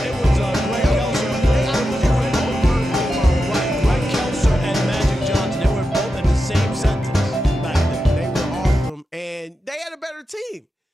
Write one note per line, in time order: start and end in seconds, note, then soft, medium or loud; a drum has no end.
0.00 0.10 E2 loud
0.00 0.11 G3 medium
0.00 0.12 C4 medium
0.00 0.11 E4 medium
0.10 0.23 G2 medium
0.10 0.23 C4 soft
0.10 0.24 E4 medium
0.10 0.23 G4 medium
0.10 0.19 C5 medium
0.10 0.19 E5 medium
0.10 0.20 A5 loud
0.10 ride medium
0.23 0.40 C2 medium
0.23 0.41 C3 medium
0.23 0.40 C3 medium
0.23 0.42 G3 medium
0.23 0.40 G3 medium
0.23 0.42 C4 medium
0.23 0.41 E4 loud
0.23 0.40 G4 loud
0.23 0.34 C5 loud
0.23 0.35 E5 loud
0.23 0.35 G5 loud
0.23 kick loud
0.23 ride medium
0.41 0.52 C3 medium
0.41 0.53 G3 medium
0.41 0.53 C4 soft
0.41 0.54 E4 medium
0.41 0.53 G4 medium
0.41 0.48 C5 medium
0.41 0.49 E5 medium
0.41 0.49 G5 medium
0.41 ride medium
0.53 0.70 F2 medium
0.53 0.70 C3 medium
0.53 0.71 G3 medium
0.53 0.70 A3 medium
0.53 0.72 C4 medium
0.53 0.71 E4 medium
0.53 0.69 G4 medium
0.53 0.64 C5 medium
0.53 0.65 E5 medium
0.53 0.72 G5 loud
0.53 snare loud
0.53 ride medium
0.70 0.82 E2 medium
0.70 0.82 C3 medium
0.70 0.82 A3 medium
0.70 0.83 C4 soft
0.70 0.84 E4 medium
0.70 0.83 G4 medium
0.70 0.78 C5 medium
0.70 0.79 E5 medium
0.70 0.84 E5 medium
0.70 0.79 A#5 medium
0.70 ride medium
0.83 1.00 A#1 loud
0.83 0.99 C3 medium
0.83 1.01 C3 medium
0.83 1.02 G3 medium
0.83 1.00 A#3 loud
0.83 1.02 C4 medium
0.83 1.01 E4 medium
0.83 0.99 G4 medium
0.83 0.94 C5 loud
0.83 0.99 D5 loud
0.83 0.94 E5 medium
0.83 0.95 G5 loud
0.83 kick loud
0.83 snare soft
0.83 ride medium
1.01 1.11 C3 medium
1.01 1.12 A#3 medium
1.01 1.13 C4 soft
1.01 1.14 E4 medium
1.01 1.13 G4 medium
1.01 1.09 C5 medium
1.01 1.12 D5 loud
1.01 1.09 E5 medium
1.01 1.10 G5 medium
1.01 muted upright bass stroke medium
1.01 ride medium
1.13 1.29 C3 medium
1.13 1.31 G3 medium
1.13 1.30 A3 loud
1.13 1.32 C4 medium
1.13 1.31 E4 medium
1.13 1.30 G4 medium
1.13 1.42 C5 loud
1.13 1.24 C5 medium
1.13 1.25 E5 medium
1.13 1.25 A5 medium
1.13 snare loud
1.13 ride medium
1.31 1.42 G2 medium
1.31 1.42 C3 medium
1.31 1.42 A3 medium
1.31 1.42 C4 soft
1.31 1.43 E4 soft
1.31 1.43 G4 medium
1.31 1.38 C5 medium
1.31 1.39 E5 medium
1.31 1.39 A5 medium
1.31 ride medium
1.42 1.60 C2 loud
1.42 1.61 C3 medium
1.42 1.59 C3 medium
1.42 1.61 G3 medium
1.42 1.60 G3 loud
1.42 1.61 C4 medium
1.42 1.61 E4 medium
1.42 1.59 G4 medium
1.42 2.47 C5 medium
1.42 1.54 C5 medium
1.42 1.55 E5 medium
1.42 1.55 G5 loud
1.42 kick loud
1.42 ride medium
1.60 1.72 C3 medium
1.60 1.72 G3 medium
1.60 1.72 C4 soft
1.60 1.73 E4 soft
1.60 1.73 G4 medium
1.60 1.69 C5 medium
1.60 1.69 E5 medium
1.60 1.69 G5 medium
1.60 muted upright bass stroke medium
1.60 snare soft
1.60 ride medium
1.73 1.90 F2 medium
1.73 1.89 C3 medium
1.73 1.91 G3 medium
1.73 1.90 A3 loud
1.73 1.91 C4 medium
1.73 1.91 E4 medium
1.73 1.89 G4 medium
1.73 1.84 C5 medium
1.73 1.85 E5 medium
1.73 1.85 A#5 medium
1.73 snare loud
1.73 ride medium
1.91 2.02 E2 medium
1.91 2.02 C3 medium
1.91 2.02 A3 medium
1.91 2.02 C4 medium
1.91 2.03 E4 medium
1.91 2.03 G4 medium
1.91 1.99 C5 medium
1.91 1.99 E5 medium
1.91 1.99 G5 loud
1.91 ride medium
2.03 2.20 A#1 loud
2.03 2.21 C3 medium
2.03 2.19 C3 medium
2.03 2.21 G3 medium
2.03 2.20 A#3 loud
2.03 2.21 C4 loud
2.03 2.21 E4 medium
2.03 2.20 G4 loud
2.03 2.14 C5 loud
2.03 2.14 E5 loud
2.03 2.15 G5 loud
2.03 kick loud
2.03 ride medium
2.21 2.32 C3 medium
2.21 2.32 A#3 medium
2.21 2.32 C4 medium
2.21 2.33 E4 medium
2.21 2.33 G4 medium
2.21 2.29 C5 medium
2.21 2.29 E5 medium
2.21 2.29 G5 loud
2.21 muted upright bass stroke medium
2.21 ride medium
2.32 2.50 E2 medium
2.32 2.49 C3 medium
2.32 2.51 G3 medium
2.32 2.50 A3 loud
2.32 2.51 C4 medium
2.32 2.50 E4 medium
2.32 2.49 G4 medium
2.32 2.44 C5 medium
2.32 snare loud
2.32 ride medium
2.50 2.62 E2 loud
2.50 2.62 C3 medium
2.50 2.62 A3 medium
2.50 2.61 C4 medium
2.50 2.62 E4 medium
2.50 2.63 G4 medium
2.50 2.58 C5 medium
2.50 2.59 E5 medium
2.50 2.59 G5 loud
2.50 ride medium
2.61 2.80 F1 medium
2.61 2.79 F2 medium
2.61 2.80 C3 medium
2.61 2.80 F3 medium
2.61 2.81 C4 loud
2.61 2.80 F4 medium
2.61 2.79 A4 loud
2.61 2.74 C5 loud
2.61 2.74 F5 loud
2.61 2.75 A5 loud
2.61 kick loud
2.61 ride medium
2.80 2.92 F2 medium
2.80 2.92 C3 medium
2.80 2.92 C4 medium
2.80 2.93 F4 medium
2.80 2.93 A4 medium
2.80 2.88 C5 medium
2.80 2.89 F5 medium
2.80 2.89 A5 medium
2.80 muted upright bass stroke medium
2.80 ride medium
2.92 3.10 A#1 loud
2.92 3.09 F2 medium
2.92 3.10 D3 loud
2.92 3.11 F3 medium
2.92 3.11 C4 medium
2.92 3.10 F4 medium
2.92 3.09 A4 medium
2.92 3.03 C5 medium
2.92 3.09 G5 loud
2.92 3.04 A5 medium
2.92 snare loud
2.92 ride medium
3.10 3.22 A1 medium
3.10 3.22 F2 medium
3.10 3.22 D3 medium
3.10 3.22 C4 medium
3.10 3.23 F4 soft
3.10 3.23 A4 medium
3.10 3.18 C5 medium
3.10 3.52 F5 loud
3.10 3.19 F5 medium
3.10 3.19 A5 medium
3.10 snare soft
3.10 ride medium
3.22 3.40 D2 loud
3.22 3.40 F2 medium
3.22 3.40 D#3 loud
3.22 3.41 F3 medium
3.22 3.41 C4 medium
3.22 3.40 F4 loud
3.22 3.39 A4 medium
3.22 3.34 C5 loud
3.22 3.34 F5 loud
3.22 3.35 A5 loud
3.22 kick loud
3.22 ride medium
3.40 3.52 F2 medium
3.40 3.53 D#3 medium
3.40 3.52 C4 soft
3.40 3.53 F4 medium
3.40 3.53 A4 medium
3.40 3.48 C5 medium
3.40 3.49 F5 medium
3.40 3.49 A5 medium
3.40 ride medium
3.52 3.70 A1 loud
3.52 3.70 F2 loud
3.52 3.70 D3 loud
3.52 3.71 F3 medium
3.52 3.71 C4 medium
3.52 3.71 F4 medium
3.52 3.70 A4 medium
3.52 3.64 C5 medium
3.52 3.71 E5 loud
3.52 3.65 A5 medium
3.52 snare loud
3.52 ride medium
3.71 3.82 A1 medium
3.71 3.82 F2 medium
3.71 3.82 D3 medium
3.71 3.83 C4 medium
3.71 3.84 F4 medium
3.71 3.83 A4 medium
3.71 3.78 C5 medium
3.71 4.73 D5 medium
3.71 3.79 F5 medium
3.71 3.79 A5 medium
3.71 ride medium
3.83 4.00 G1 medium
3.83 4.00 G2 medium
3.83 4.01 G2 medium
3.83 4.02 D3 medium
3.83 4.00 D3 loud
3.83 4.02 F3 medium
3.83 4.02 B3 medium
3.83 4.01 D4 medium
3.83 3.94 B4 medium
3.83 4.00 B4 medium
3.83 3.94 D5 medium
3.83 3.95 G5 loud
3.83 kick loud
3.83 ride medium
4.01 4.12 G2 medium
4.01 4.13 D3 medium
4.01 4.12 F3 soft
4.01 4.13 B3 soft
4.01 4.14 D4 medium
4.01 4.08 B4 medium
4.01 4.13 B4 medium
4.01 4.09 D5 medium
4.01 4.09 G5 medium
4.01 muted upright bass stroke medium
4.01 ride medium
4.13 4.30 C2 medium
4.13 4.30 G2 medium
4.13 4.30 E3 loud
4.13 4.31 F3 medium
4.13 4.32 B3 medium
4.13 4.31 D4 medium
4.13 4.24 B4 medium
4.13 4.30 B4 medium
4.13 4.24 D5 medium
4.13 4.25 G5 loud
4.13 snare loud
4.13 ride medium
4.31 4.42 B1 medium
4.31 4.42 G2 medium
4.31 4.42 E3 medium
4.31 4.43 F3 soft
4.31 4.44 B3 medium
4.31 4.44 D4 medium
4.31 4.38 B4 loud
4.31 4.43 B4 medium
4.31 4.39 D5 medium
4.31 4.39 G5 loud
4.31 ride medium
4.43 4.60 F1 medium
4.43 4.59 G2 medium
4.43 4.61 G2 medium
4.43 4.62 D3 medium
4.43 4.60 F3 medium
4.43 4.62 F3 loud
4.43 4.62 B3 loud
4.43 4.61 D4 medium
4.43 4.54 B4 loud
4.43 4.60 B4 medium
4.43 4.54 D5 loud
4.43 4.55 E5 loud
4.43 kick loud
4.43 ride medium
4.61 4.72 G2 medium
4.61 4.72 F3 medium
4.61 4.71 F3 soft
4.61 4.72 B3 medium
4.61 4.73 D4 medium
4.61 4.68 B4 medium
4.61 4.73 B4 medium
4.61 4.69 D5 medium
4.61 4.69 G5 loud
4.61 muted upright bass stroke medium
4.61 ride medium
4.72 4.90 B1 medium
4.72 4.90 G2 medium
4.72 4.90 E3 loud
4.72 4.91 F3 medium
4.72 4.91 B3 medium
4.72 4.90 D4 medium
4.72 4.84 B4 medium
4.72 4.89 B4 medium
4.72 4.84 D5 medium
4.72 4.84 G5 loud
4.72 snare loud
4.72 ride medium
4.90 5.02 D2 medium
4.90 5.02 G2 medium
4.90 5.02 E3 medium
4.90 5.03 F3 medium
4.90 5.03 B3 medium
4.90 5.04 D4 medium
4.90 4.98 B4 medium
4.90 5.03 B4 medium
4.90 4.99 D5 medium
4.90 4.99 G5 loud
4.90 snare medium
5.00 5.19 C2 medium
5.00 5.31 C3 medium
5.00 5.21 C3 medium
5.00 5.21 G3 medium
5.00 5.31 G3 medium
5.00 5.22 C4 medium
5.00 5.14 C5 loud
5.00 5.14 E5 loud
5.00 kick loud
5.00 snare medium
5.04 5.22 E4 loud
5.04 5.20 G4 medium
5.04 5.15 G5 loud
5.04 crash medium
5.20 5.32 G2 medium
5.20 5.33 C4 soft
5.20 5.34 E4 soft
5.20 5.34 G4 medium
5.20 5.28 C5 medium
5.20 5.50 D5 loud
5.20 5.29 E5 medium
5.20 5.29 G5 medium
5.20 closed hi-hat medium
5.32 5.49 A2 medium
5.32 5.52 C3 medium
5.32 5.50 C3 medium
5.32 5.52 G3 medium
5.32 5.50 A3 loud
5.32 5.52 C4 medium
5.32 5.52 E4 medium
5.32 5.51 G4 medium
5.32 5.44 C5 medium
5.32 5.44 E5 medium
5.32 5.45 G5 medium
5.32 snare loud
5.32 closed hi-hat medium
5.50 5.62 C3 medium
5.50 5.63 G3 medium
5.50 5.64 E4 soft
5.50 5.64 G4 soft
5.50 5.58 C5 medium
5.50 5.79 E5 medium
5.50 5.59 E5 medium
5.50 5.59 G5 medium
5.50 muted upright bass stroke medium
5.50 closed hi-hat medium
5.55 5.63 C4 soft
5.62 5.79 A2 loud
5.62 5.91 C3 medium
5.62 5.82 G3 medium
5.62 5.92 G3 medium
5.62 5.82 C4 medium
5.62 5.83 E4 medium
5.62 5.74 C5 medium
5.62 5.74 E5 medium
5.62 5.75 G5 loud
5.62 kick loud
5.62 closed hi-hat medium
5.66 5.81 G4 medium
5.81 5.95 E4 soft
5.81 5.94 G4 medium
5.81 5.88 C5 medium
5.81 5.89 E5 medium
5.81 5.89 A5 medium
5.81 muted upright bass stroke medium
5.81 closed hi-hat medium
5.85 5.94 C4 soft
5.92 6.09 G2 medium
5.92 6.10 C3 medium
5.92 6.12 C3 medium
5.92 6.10 G3 loud
5.92 6.12 G3 medium
5.92 6.13 C4 medium
5.92 6.12 E4 medium
5.92 6.04 C5 medium
5.92 5.97 E5 loud
5.92 6.04 E5 medium
5.92 6.05 G5 medium
5.92 snare loud
5.92 closed hi-hat medium
5.96 6.11 G4 medium
6.10 6.22 F2 medium
6.10 6.23 C3 medium
6.10 6.23 G3 medium
6.10 6.25 E4 medium
6.10 6.24 G4 soft
6.10 6.50 C5 medium
6.10 6.19 C5 medium
6.10 6.19 E5 medium
6.10 6.20 G5 medium
6.10 closed hi-hat medium
6.15 6.24 C4 soft
6.23 6.39 C2 medium
6.23 6.52 C3 medium
6.23 6.42 C3 medium
6.23 6.52 G3 medium
6.23 6.43 G3 medium
6.23 6.43 C4 medium
6.23 6.42 E4 medium
6.23 6.41 G4 medium
6.23 6.34 C5 loud
6.23 6.35 E5 medium
6.23 6.35 G5 loud
6.23 kick loud
6.23 closed hi-hat medium
6.40 6.53 C4 soft
6.40 6.54 E4 soft
6.40 6.54 G4 medium
6.40 6.49 C5 medium
6.40 6.49 E5 medium
6.40 6.50 A5 medium
6.40 muted upright bass stroke medium
6.40 closed hi-hat medium
6.53 6.69 G2 medium
6.53 6.72 C3 medium
6.53 6.70 C3 medium
6.53 6.72 G3 medium
6.53 6.71 A3 loud
6.53 6.73 C4 medium
6.53 6.72 E4 medium
6.53 6.71 G4 medium
6.53 6.65 C5 medium
6.53 6.65 E5 medium
6.53 6.66 G5 medium
6.53 snare loud
6.53 closed hi-hat medium
6.71 6.83 C3 medium
6.71 6.83 G3 medium
6.71 6.84 C4 soft
6.71 6.84 E4 medium
6.71 6.84 G4 medium
6.71 6.79 C5 medium
6.71 6.79 E5 medium
6.71 6.80 G5 loud
6.71 muted upright bass stroke medium
6.71 closed hi-hat medium
6.84 6.99 A2 medium
6.84 7.12 C3 medium
6.84 7.02 G3 medium
6.84 7.12 G3 medium
6.84 7.02 C4 medium
6.84 7.01 E4 medium
6.84 7.00 G4 medium
6.84 6.95 C5 loud
6.84 6.95 E5 loud
6.84 6.96 G5 loud
6.84 kick loud
6.84 closed hi-hat medium
7.01 7.13 C4 soft
7.01 7.13 E4 soft
7.01 7.13 G4 medium
7.01 7.10 C5 medium
7.01 7.34 C5 medium
7.01 7.10 E5 medium
7.01 7.10 G5 medium
7.01 muted upright bass stroke medium
7.01 closed hi-hat medium
7.13 7.29 G2 medium
7.13 7.32 C3 medium
7.13 7.30 C3 medium
7.13 7.32 G3 medium
7.13 7.31 G3 loud
7.13 7.32 C4 medium
7.13 7.32 E4 medium
7.13 7.30 G4 medium
7.13 7.25 C5 medium
7.13 snare loud
7.13 closed hi-hat medium
7.31 7.43 C3 medium
7.31 7.44 G3 medium
7.31 7.44 C4 soft
7.31 7.44 E4 soft
7.31 7.44 G4 medium
7.31 7.40 C5 medium
7.31 7.38 E5 loud
7.31 7.40 E5 medium
7.31 7.41 G5 medium
7.31 muted upright bass stroke medium
7.31 closed hi-hat medium
7.43 7.60 G1 medium
7.43 7.62 G2 medium
7.43 7.72 G2 medium
7.43 7.62 D3 medium
7.43 7.73 D3 medium
7.43 7.62 F3 medium
7.43 7.62 B3 medium
7.43 7.61 F4 medium
7.43 7.60 G4 medium
7.43 7.55 B4 loud
7.43 7.55 D5 medium
7.43 7.73 F5 loud
7.43 7.56 G5 loud
7.43 kick loud
7.43 closed hi-hat medium
7.62 7.73 D2 medium
7.62 7.73 F3 soft
7.62 7.74 B3 soft
7.62 7.74 F4 soft
7.62 7.74 G4 medium
7.62 7.70 B4 medium
7.62 7.70 D5 medium
7.62 7.70 G5 medium
7.62 closed hi-hat medium
7.74 7.90 E2 medium
7.74 7.92 G2 medium
7.74 7.91 G2 medium
7.74 7.92 D3 medium
7.74 7.91 E3 loud
7.74 7.93 F3 medium
7.74 7.92 B3 medium
7.74 7.91 F4 medium
7.74 7.90 G4 medium
7.74 7.86 D5 medium
7.74 8.05 E5 medium
7.74 snare loud
7.74 closed hi-hat medium
7.91 8.04 G2 medium
7.91 8.04 D3 medium
7.91 8.03 F3 soft
7.91 8.04 B3 soft
7.91 8.05 F4 medium
7.91 8.04 G4 medium
7.91 8.00 B4 medium
7.91 8.00 D5 medium
7.91 8.00 G5 medium
7.91 muted upright bass stroke medium
7.91 closed hi-hat medium
8.04 8.20 F2 loud
8.04 8.33 G2 medium
8.04 8.33 D3 medium
8.04 8.23 F3 medium
8.04 8.22 B3 medium
8.04 8.21 F4 medium
8.04 8.21 G4 medium
8.04 8.15 B4 medium
8.04 8.16 D5 medium
8.04 8.22 D5 loud
8.04 8.16 G5 loud
8.04 kick loud
8.04 closed hi-hat medium
8.22 8.33 F3 soft
8.22 8.34 B3 soft
8.22 8.34 F4 medium
8.22 8.34 G4 medium
8.22 8.30 B4 medium
8.22 8.30 D5 medium
8.22 8.35 E5 medium
8.22 8.31 G5 medium
8.22 muted upright bass stroke medium
8.22 closed hi-hat medium
8.33 8.50 D2 medium
8.33 8.52 G2 medium
8.33 8.51 G2 medium
8.33 8.53 D3 medium
8.33 8.52 D3 medium
8.33 8.53 F3 medium
8.33 8.53 B3 medium
8.33 8.52 F4 medium
8.33 8.51 G4 medium
8.33 8.45 B4 medium
8.33 8.45 D5 medium
8.33 8.52 D5 medium
8.33 8.46 G5 medium
8.33 snare loud
8.33 closed hi-hat medium
8.52 8.63 C2 medium
8.52 8.64 G2 medium
8.52 8.64 D3 medium
8.52 8.64 F3 soft
8.52 8.65 B3 soft
8.52 8.65 F4 medium
8.52 8.65 G4 soft
8.52 8.60 B4 medium
8.52 8.60 D5 medium
8.52 8.58 D5 medium
8.52 8.61 G5 medium
8.52 closed hi-hat medium
8.63 8.80 C2 medium
8.63 8.83 C3 medium
8.63 8.90 C3 medium
8.63 8.83 G3 medium
8.63 8.90 G3 medium
8.63 8.83 C4 medium
8.63 8.82 E4 medium
8.63 8.81 G4 medium
8.63 8.75 C5 medium
8.63 8.90 C5 medium
8.63 8.75 E5 medium
8.63 8.76 G5 loud
8.63 kick loud
8.63 closed hi-hat medium
8.81 8.90 C4 soft
8.81 8.90 E4 medium
8.81 8.90 G4 medium
8.81 8.90 C5 medium
8.81 8.90 E5 medium
8.81 8.90 G5 medium
8.81 closed hi-hat medium